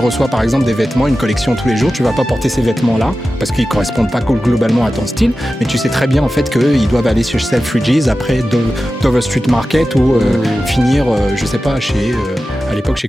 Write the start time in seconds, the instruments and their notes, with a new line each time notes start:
Already playing: string machine C3 F3 A3 D4 F4, tine electric piano C4 D4 F4 A4, analog polysynth F5
0.13 analog synth bass D2, open hi-hat
0.25 closed hi-hat
0.37 analog synth bass G1, string machine B2 D3 G3 G4, tine electric piano B3 D4 G4 B4, analog polysynth D5, kick, closed hi-hat
0.61 analog synth bass G1, closed hi-hat
0.73 closed hi-hat
0.85 analog polysynth E5, snare, closed hi-hat
0.97 analog synth bass G1
1.09 analog synth bass G1, analog polysynth D5, open hi-hat
1.21 closed hi-hat
1.33 analog synth bass G1, analog polysynth F5, kick, closed hi-hat
1.57 analog synth bass G1, analog polysynth G5, closed hi-hat
1.69 closed hi-hat
1.81 analog synth bass G1, snare, closed hi-hat
2.05 analog synth bass G1, analog polysynth A5, open hi-hat
2.17 closed hi-hat
2.29 analog synth bass F1, string machine C3 F3 A3 F4 A4, tine electric piano C4 F4 A4 C5, kick, closed hi-hat
2.53 analog synth bass F1, closed hi-hat
2.65 closed hi-hat
2.77 snare, closed hi-hat
2.89 analog synth bass F1
3.01 analog synth bass F1, kick, closed hi-hat
3.13 closed hi-hat
3.25 analog synth bass F1, kick, closed hi-hat
3.49 analog synth bass F1, analog polysynth A5, kick, closed hi-hat
3.61 closed hi-hat
3.73 analog synth bass F1, analog polysynth F5, snare, closed hi-hat
3.97 analog synth bass F1, closed hi-hat
4.09 closed hi-hat
4.21 analog synth bass C2, string machine C3 E3 G3 D4 G4, tine electric piano D4 E4 G4 C5, analog polysynth D5, kick, closed hi-hat
4.45 analog synth bass C2, closed hi-hat
4.57 closed hi-hat
4.69 analog polysynth E5, snare, closed hi-hat
4.81 analog synth bass C2
4.93 analog synth bass C2, analog polysynth D5, open hi-hat
5.05 closed hi-hat
5.17 analog synth bass C2, kick, closed hi-hat
5.41 analog synth bass C2, analog polysynth G5, closed hi-hat
5.53 closed hi-hat
5.65 analog synth bass C2, analog polysynth E5, snare, closed hi-hat
5.89 analog synth bass C2, open hi-hat
6.01 closed hi-hat
6.13 analog synth bass D2, string machine F3 A3 F4, tine electric piano D4 F4 A4 C5, analog polysynth C5, kick, closed hi-hat
6.37 analog synth bass D2, closed hi-hat
6.49 closed hi-hat
6.61 analog polysynth D5, snare, closed hi-hat
6.73 analog synth bass D2
6.85 analog synth bass D2, analog polysynth C5, kick, open hi-hat
6.97 closed hi-hat
7.09 analog synth bass D2, kick, closed hi-hat
7.33 analog synth bass D2, analog polysynth F5, closed hi-hat
7.45 closed hi-hat
7.57 analog synth bass D2, analog polysynth D5, snare, closed hi-hat
7.81 analog synth bass D2, open hi-hat
7.93 closed hi-hat
8.05 analog synth bass G1, string machine B2 D3 G3 G4, tine electric piano B3 D4 G4 B4, analog polysynth B4, kick, closed hi-hat
8.29 analog synth bass G1, analog polysynth D5, closed hi-hat
8.41 closed hi-hat
8.53 snare, closed hi-hat
8.65 analog synth bass G1
8.77 analog synth bass G1, analog polysynth C5, open hi-hat
8.89 closed hi-hat
9.01 analog synth bass G1, analog polysynth B4, kick, closed hi-hat
9.25 analog synth bass G1, closed hi-hat
9.37 closed hi-hat
9.49 analog synth bass G1, analog polysynth D5, snare, closed hi-hat
9.73 analog synth bass G1, tine electric piano B3 D4 G4 B4, analog polysynth C5, open hi-hat
9.85 closed hi-hat
9.97 analog synth bass F1, string machine C3 F3 A3 F4 A4, tine electric piano C4 F4 A4 C5, kick, closed hi-hat
10.21 analog synth bass F1, closed hi-hat
10.33 closed hi-hat
10.45 analog polysynth F5, snare, closed hi-hat
10.57 analog synth bass F1
10.69 analog synth bass F1, analog polysynth G5, kick, closed hi-hat
10.81 closed hi-hat
10.93 analog synth bass G1, string machine D3 G3 B3 G4, tine electric piano D4 G4 A4 B4, kick, closed hi-hat
11.17 analog synth bass G1, analog polysynth G5, kick, closed hi-hat
11.29 closed hi-hat
11.41 analog synth bass G1, analog polysynth D5, snare, closed hi-hat
11.65 analog synth bass G1, closed hi-hat
11.77 closed hi-hat
11.89 analog synth bass C2, tine electric piano D4 E4 G4 C5, analog polysynth C5, kick, closed hi-hat, crash
12.13 analog synth bass C2, closed hi-hat
12.25 closed hi-hat
12.37 analog polysynth D5, snare, closed hi-hat
12.49 analog synth bass C2
12.61 analog synth bass C2, analog polysynth D5, open hi-hat
12.73 closed hi-hat
12.85 analog synth bass C2, analog polysynth D5, kick, closed hi-hat